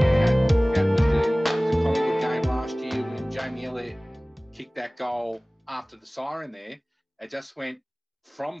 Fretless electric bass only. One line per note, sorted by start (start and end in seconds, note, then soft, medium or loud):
0.00 0.28 G1 medium
0.28 0.45 C2 medium
0.76 0.93 G2 loud
0.98 1.18 D2 medium
1.73 1.90 E2 medium
2.92 3.20 A2 medium
3.18 3.35 A1 medium
3.41 4.15 A1 medium
4.15 4.32 D2 medium
4.37 4.57 A2 medium
5.12 5.74 A1 medium
5.82 6.02 A2 medium